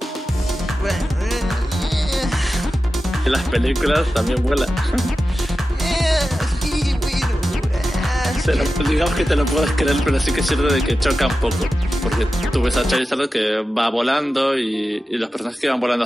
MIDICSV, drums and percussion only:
0, 0, Header, 1, 2, 480
1, 0, Start_track
1, 0, Key_signature, -1, "major"
1, 0, Tempo, 408163
1, 338, Time_signature, 4, 2, 24, 8
1, 15268, End_track
2, 0, Start_track
2, 0, Title_t, "Drums"
2, 18, Note_on_c, 9, 38, 82
2, 135, Note_off_c, 9, 38, 0
2, 178, Note_on_c, 9, 38, 98
2, 295, Note_off_c, 9, 38, 0
2, 338, Note_on_c, 9, 36, 124
2, 338, Note_on_c, 9, 42, 56
2, 338, Note_on_c, 9, 49, 98
2, 455, Note_off_c, 9, 36, 0
2, 455, Note_off_c, 9, 42, 0
2, 455, Note_off_c, 9, 49, 0
2, 458, Note_on_c, 9, 42, 28
2, 576, Note_off_c, 9, 42, 0
2, 578, Note_on_c, 9, 46, 108
2, 695, Note_off_c, 9, 46, 0
2, 698, Note_on_c, 9, 42, 55
2, 816, Note_off_c, 9, 42, 0
2, 817, Note_on_c, 9, 36, 115
2, 818, Note_on_c, 9, 39, 127
2, 818, Note_on_c, 9, 42, 55
2, 935, Note_off_c, 9, 36, 0
2, 936, Note_off_c, 9, 39, 0
2, 936, Note_off_c, 9, 42, 0
2, 938, Note_on_c, 9, 42, 28
2, 1056, Note_off_c, 9, 42, 0
2, 1058, Note_on_c, 9, 46, 105
2, 1176, Note_off_c, 9, 46, 0
2, 1178, Note_on_c, 9, 42, 57
2, 1296, Note_off_c, 9, 42, 0
2, 1297, Note_on_c, 9, 36, 120
2, 1298, Note_on_c, 9, 42, 56
2, 1415, Note_off_c, 9, 36, 0
2, 1416, Note_off_c, 9, 42, 0
2, 1418, Note_on_c, 9, 42, 28
2, 1536, Note_off_c, 9, 42, 0
2, 1538, Note_on_c, 9, 46, 112
2, 1655, Note_off_c, 9, 46, 0
2, 1658, Note_on_c, 9, 42, 51
2, 1775, Note_off_c, 9, 42, 0
2, 1778, Note_on_c, 9, 36, 121
2, 1778, Note_on_c, 9, 39, 126
2, 1778, Note_on_c, 9, 42, 55
2, 1895, Note_off_c, 9, 36, 0
2, 1895, Note_off_c, 9, 39, 0
2, 1895, Note_off_c, 9, 42, 0
2, 1897, Note_on_c, 9, 42, 30
2, 2015, Note_off_c, 9, 42, 0
2, 2017, Note_on_c, 9, 46, 111
2, 2135, Note_off_c, 9, 46, 0
2, 2137, Note_on_c, 9, 42, 57
2, 2255, Note_off_c, 9, 42, 0
2, 2257, Note_on_c, 9, 36, 127
2, 2258, Note_on_c, 9, 42, 53
2, 2375, Note_off_c, 9, 36, 0
2, 2375, Note_off_c, 9, 42, 0
2, 2378, Note_on_c, 9, 42, 27
2, 2495, Note_off_c, 9, 42, 0
2, 2497, Note_on_c, 9, 46, 115
2, 2615, Note_off_c, 9, 46, 0
2, 2617, Note_on_c, 9, 42, 51
2, 2735, Note_off_c, 9, 42, 0
2, 2737, Note_on_c, 9, 36, 121
2, 2737, Note_on_c, 9, 39, 127
2, 2737, Note_on_c, 9, 42, 55
2, 2855, Note_off_c, 9, 36, 0
2, 2855, Note_off_c, 9, 39, 0
2, 2855, Note_off_c, 9, 42, 0
2, 2857, Note_on_c, 9, 42, 27
2, 2975, Note_off_c, 9, 42, 0
2, 2977, Note_on_c, 9, 46, 106
2, 3095, Note_off_c, 9, 46, 0
2, 3098, Note_on_c, 9, 42, 53
2, 3215, Note_off_c, 9, 42, 0
2, 3217, Note_on_c, 9, 36, 126
2, 3217, Note_on_c, 9, 42, 54
2, 3335, Note_off_c, 9, 36, 0
2, 3335, Note_off_c, 9, 42, 0
2, 3338, Note_on_c, 9, 42, 27
2, 3455, Note_off_c, 9, 42, 0
2, 3457, Note_on_c, 9, 46, 115
2, 3575, Note_off_c, 9, 46, 0
2, 3578, Note_on_c, 9, 46, 65
2, 3695, Note_off_c, 9, 46, 0
2, 3697, Note_on_c, 9, 36, 121
2, 3697, Note_on_c, 9, 39, 121
2, 3815, Note_off_c, 9, 36, 0
2, 3815, Note_off_c, 9, 39, 0
2, 3818, Note_on_c, 9, 42, 27
2, 3935, Note_off_c, 9, 42, 0
2, 3937, Note_on_c, 9, 46, 115
2, 4055, Note_off_c, 9, 46, 0
2, 4058, Note_on_c, 9, 42, 57
2, 4175, Note_off_c, 9, 42, 0
2, 4178, Note_on_c, 9, 36, 127
2, 4178, Note_on_c, 9, 42, 51
2, 4295, Note_off_c, 9, 36, 0
2, 4295, Note_off_c, 9, 42, 0
2, 4297, Note_on_c, 9, 42, 26
2, 4415, Note_off_c, 9, 42, 0
2, 4417, Note_on_c, 9, 46, 116
2, 4535, Note_off_c, 9, 46, 0
2, 4537, Note_on_c, 9, 42, 49
2, 4655, Note_off_c, 9, 42, 0
2, 4657, Note_on_c, 9, 39, 123
2, 4657, Note_on_c, 9, 42, 51
2, 4658, Note_on_c, 9, 36, 124
2, 4775, Note_off_c, 9, 36, 0
2, 4775, Note_off_c, 9, 39, 0
2, 4775, Note_off_c, 9, 42, 0
2, 4778, Note_on_c, 9, 42, 26
2, 4895, Note_off_c, 9, 42, 0
2, 4897, Note_on_c, 9, 46, 115
2, 5015, Note_off_c, 9, 46, 0
2, 5018, Note_on_c, 9, 42, 53
2, 5135, Note_off_c, 9, 42, 0
2, 5138, Note_on_c, 9, 36, 127
2, 5138, Note_on_c, 9, 42, 51
2, 5255, Note_off_c, 9, 36, 0
2, 5255, Note_off_c, 9, 42, 0
2, 5258, Note_on_c, 9, 42, 26
2, 5375, Note_off_c, 9, 42, 0
2, 5377, Note_on_c, 9, 46, 118
2, 5495, Note_off_c, 9, 46, 0
2, 5498, Note_on_c, 9, 42, 51
2, 5615, Note_off_c, 9, 42, 0
2, 5618, Note_on_c, 9, 36, 127
2, 5618, Note_on_c, 9, 39, 118
2, 5618, Note_on_c, 9, 42, 53
2, 5735, Note_off_c, 9, 36, 0
2, 5735, Note_off_c, 9, 39, 0
2, 5735, Note_off_c, 9, 42, 0
2, 5737, Note_on_c, 9, 42, 28
2, 5855, Note_off_c, 9, 42, 0
2, 5857, Note_on_c, 9, 46, 121
2, 5975, Note_off_c, 9, 46, 0
2, 5977, Note_on_c, 9, 42, 54
2, 6095, Note_off_c, 9, 42, 0
2, 6098, Note_on_c, 9, 36, 124
2, 6098, Note_on_c, 9, 42, 53
2, 6215, Note_off_c, 9, 36, 0
2, 6215, Note_off_c, 9, 42, 0
2, 6218, Note_on_c, 9, 42, 23
2, 6335, Note_off_c, 9, 42, 0
2, 6337, Note_on_c, 9, 46, 113
2, 6455, Note_off_c, 9, 46, 0
2, 6458, Note_on_c, 9, 42, 51
2, 6575, Note_off_c, 9, 42, 0
2, 6578, Note_on_c, 9, 36, 125
2, 6578, Note_on_c, 9, 39, 118
2, 6578, Note_on_c, 9, 42, 53
2, 6695, Note_off_c, 9, 36, 0
2, 6695, Note_off_c, 9, 39, 0
2, 6695, Note_off_c, 9, 42, 0
2, 6698, Note_on_c, 9, 42, 25
2, 6816, Note_off_c, 9, 42, 0
2, 6818, Note_on_c, 9, 46, 117
2, 6935, Note_off_c, 9, 46, 0
2, 6938, Note_on_c, 9, 42, 53
2, 7055, Note_off_c, 9, 42, 0
2, 7058, Note_on_c, 9, 36, 124
2, 7058, Note_on_c, 9, 42, 50
2, 7175, Note_off_c, 9, 36, 0
2, 7176, Note_off_c, 9, 42, 0
2, 7178, Note_on_c, 9, 42, 25
2, 7296, Note_off_c, 9, 42, 0
2, 7298, Note_on_c, 9, 46, 114
2, 7416, Note_off_c, 9, 46, 0
2, 7418, Note_on_c, 9, 46, 63
2, 7535, Note_off_c, 9, 46, 0
2, 7538, Note_on_c, 9, 36, 123
2, 7538, Note_on_c, 9, 39, 117
2, 7655, Note_off_c, 9, 36, 0
2, 7656, Note_off_c, 9, 39, 0
2, 7658, Note_on_c, 9, 42, 27
2, 7775, Note_off_c, 9, 42, 0
2, 7778, Note_on_c, 9, 46, 118
2, 7895, Note_off_c, 9, 46, 0
2, 7898, Note_on_c, 9, 42, 54
2, 8015, Note_off_c, 9, 42, 0
2, 8018, Note_on_c, 9, 36, 118
2, 8018, Note_on_c, 9, 42, 52
2, 8135, Note_off_c, 9, 36, 0
2, 8135, Note_off_c, 9, 42, 0
2, 8138, Note_on_c, 9, 42, 25
2, 8255, Note_off_c, 9, 42, 0
2, 8258, Note_on_c, 9, 46, 111
2, 8375, Note_off_c, 9, 46, 0
2, 8378, Note_on_c, 9, 42, 49
2, 8496, Note_off_c, 9, 42, 0
2, 8498, Note_on_c, 9, 36, 118
2, 8498, Note_on_c, 9, 39, 112
2, 8498, Note_on_c, 9, 42, 50
2, 8615, Note_off_c, 9, 36, 0
2, 8616, Note_off_c, 9, 39, 0
2, 8616, Note_off_c, 9, 42, 0
2, 8618, Note_on_c, 9, 42, 25
2, 8736, Note_off_c, 9, 42, 0
2, 8738, Note_on_c, 9, 46, 104
2, 8856, Note_off_c, 9, 46, 0
2, 8858, Note_on_c, 9, 42, 54
2, 8976, Note_off_c, 9, 42, 0
2, 8978, Note_on_c, 9, 36, 123
2, 8978, Note_on_c, 9, 42, 49
2, 9095, Note_off_c, 9, 36, 0
2, 9096, Note_off_c, 9, 42, 0
2, 9098, Note_on_c, 9, 42, 26
2, 9216, Note_off_c, 9, 42, 0
2, 9218, Note_on_c, 9, 46, 105
2, 9336, Note_off_c, 9, 46, 0
2, 9338, Note_on_c, 9, 42, 50
2, 9456, Note_off_c, 9, 42, 0
2, 9458, Note_on_c, 9, 36, 121
2, 9458, Note_on_c, 9, 39, 116
2, 9458, Note_on_c, 9, 42, 52
2, 9575, Note_off_c, 9, 36, 0
2, 9576, Note_off_c, 9, 39, 0
2, 9576, Note_off_c, 9, 42, 0
2, 9578, Note_on_c, 9, 42, 27
2, 9696, Note_off_c, 9, 42, 0
2, 9698, Note_on_c, 9, 46, 113
2, 9816, Note_off_c, 9, 46, 0
2, 9818, Note_on_c, 9, 42, 51
2, 9936, Note_off_c, 9, 42, 0
2, 9938, Note_on_c, 9, 36, 118
2, 9938, Note_on_c, 9, 42, 51
2, 10055, Note_off_c, 9, 36, 0
2, 10056, Note_off_c, 9, 42, 0
2, 10058, Note_on_c, 9, 42, 26
2, 10176, Note_off_c, 9, 42, 0
2, 10178, Note_on_c, 9, 46, 107
2, 10296, Note_off_c, 9, 46, 0
2, 10298, Note_on_c, 9, 42, 54
2, 10416, Note_off_c, 9, 42, 0
2, 10418, Note_on_c, 9, 36, 110
2, 10418, Note_on_c, 9, 39, 112
2, 10418, Note_on_c, 9, 42, 56
2, 10535, Note_off_c, 9, 36, 0
2, 10536, Note_off_c, 9, 39, 0
2, 10536, Note_off_c, 9, 42, 0
2, 10538, Note_on_c, 9, 42, 27
2, 10656, Note_off_c, 9, 42, 0
2, 10658, Note_on_c, 9, 46, 102
2, 10776, Note_off_c, 9, 46, 0
2, 10778, Note_on_c, 9, 42, 54
2, 10895, Note_off_c, 9, 42, 0
2, 10898, Note_on_c, 9, 36, 119
2, 10898, Note_on_c, 9, 42, 52
2, 11015, Note_off_c, 9, 36, 0
2, 11015, Note_off_c, 9, 42, 0
2, 11018, Note_on_c, 9, 42, 26
2, 11136, Note_off_c, 9, 42, 0
2, 11138, Note_on_c, 9, 46, 104
2, 11256, Note_off_c, 9, 46, 0
2, 11258, Note_on_c, 9, 46, 59
2, 11376, Note_off_c, 9, 46, 0
2, 11378, Note_on_c, 9, 36, 113
2, 11378, Note_on_c, 9, 39, 115
2, 11378, Note_on_c, 9, 42, 54
2, 11496, Note_off_c, 9, 36, 0
2, 11496, Note_off_c, 9, 39, 0
2, 11496, Note_off_c, 9, 42, 0
2, 11498, Note_on_c, 9, 42, 28
2, 11616, Note_off_c, 9, 42, 0
2, 11618, Note_on_c, 9, 46, 110
2, 11736, Note_off_c, 9, 46, 0
2, 11738, Note_on_c, 9, 42, 55
2, 11856, Note_off_c, 9, 42, 0
2, 11858, Note_on_c, 9, 36, 117
2, 11858, Note_on_c, 9, 42, 52
2, 11975, Note_off_c, 9, 36, 0
2, 11976, Note_off_c, 9, 42, 0
2, 11978, Note_on_c, 9, 42, 26
2, 12096, Note_off_c, 9, 42, 0
2, 12098, Note_on_c, 9, 46, 104
2, 12215, Note_off_c, 9, 46, 0
2, 12218, Note_on_c, 9, 42, 53
2, 12336, Note_off_c, 9, 42, 0
2, 12338, Note_on_c, 9, 36, 114
2, 12338, Note_on_c, 9, 39, 118
2, 12338, Note_on_c, 9, 42, 55
2, 12455, Note_off_c, 9, 36, 0
2, 12456, Note_off_c, 9, 39, 0
2, 12456, Note_off_c, 9, 42, 0
2, 12458, Note_on_c, 9, 42, 28
2, 12576, Note_off_c, 9, 42, 0
2, 12578, Note_on_c, 9, 46, 100
2, 12696, Note_off_c, 9, 46, 0
2, 12698, Note_on_c, 9, 42, 56
2, 12816, Note_off_c, 9, 42, 0
2, 12818, Note_on_c, 9, 36, 117
2, 12818, Note_on_c, 9, 42, 55
2, 12936, Note_off_c, 9, 36, 0
2, 12936, Note_off_c, 9, 42, 0
2, 12938, Note_on_c, 9, 42, 27
2, 13056, Note_off_c, 9, 42, 0
2, 13058, Note_on_c, 9, 46, 107
2, 13176, Note_off_c, 9, 46, 0
2, 13178, Note_on_c, 9, 42, 52
2, 13296, Note_off_c, 9, 42, 0
2, 13298, Note_on_c, 9, 36, 111
2, 13298, Note_on_c, 9, 39, 115
2, 13298, Note_on_c, 9, 42, 56
2, 13415, Note_off_c, 9, 36, 0
2, 13416, Note_off_c, 9, 39, 0
2, 13416, Note_off_c, 9, 42, 0
2, 13418, Note_on_c, 9, 42, 27
2, 13536, Note_off_c, 9, 42, 0
2, 13538, Note_on_c, 9, 46, 106
2, 13656, Note_off_c, 9, 46, 0
2, 13658, Note_on_c, 9, 42, 58
2, 13776, Note_off_c, 9, 42, 0
2, 13778, Note_on_c, 9, 36, 117
2, 13778, Note_on_c, 9, 42, 54
2, 13895, Note_off_c, 9, 36, 0
2, 13896, Note_off_c, 9, 42, 0
2, 13898, Note_on_c, 9, 42, 28
2, 14016, Note_off_c, 9, 42, 0
2, 14018, Note_on_c, 9, 46, 104
2, 14136, Note_off_c, 9, 46, 0
2, 14138, Note_on_c, 9, 42, 57
2, 14256, Note_off_c, 9, 42, 0
2, 14258, Note_on_c, 9, 36, 116
2, 14258, Note_on_c, 9, 39, 127
2, 14258, Note_on_c, 9, 42, 58
2, 14376, Note_off_c, 9, 36, 0
2, 14376, Note_off_c, 9, 39, 0
2, 14376, Note_off_c, 9, 42, 0
2, 14378, Note_on_c, 9, 42, 30
2, 14496, Note_off_c, 9, 42, 0
2, 14498, Note_on_c, 9, 46, 108
2, 14616, Note_off_c, 9, 46, 0
2, 14618, Note_on_c, 9, 42, 59
2, 14736, Note_off_c, 9, 42, 0
2, 14738, Note_on_c, 9, 36, 119
2, 14738, Note_on_c, 9, 42, 58
2, 14855, Note_off_c, 9, 36, 0
2, 14856, Note_off_c, 9, 42, 0
2, 14858, Note_on_c, 9, 42, 28
2, 14976, Note_off_c, 9, 42, 0
2, 14978, Note_on_c, 9, 46, 105
2, 15096, Note_off_c, 9, 46, 0
2, 15098, Note_on_c, 9, 46, 60
2, 15216, Note_off_c, 9, 46, 0
2, 15218, Note_on_c, 9, 39, 122
2, 15218, Note_on_c, 9, 42, 55
2, 15268, Note_off_c, 9, 39, 0
2, 15268, Note_off_c, 9, 42, 0
2, 15268, End_track
0, 0, End_of_file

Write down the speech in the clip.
Bueno, eh, En las películas también vuela. eh, sí, bueno. sí. Te lo- digamos que te lo puedes creer, pero sí que es cierto de que choca un poco. Porque tú ves a Charizard que va volando y, y los personajes que van volando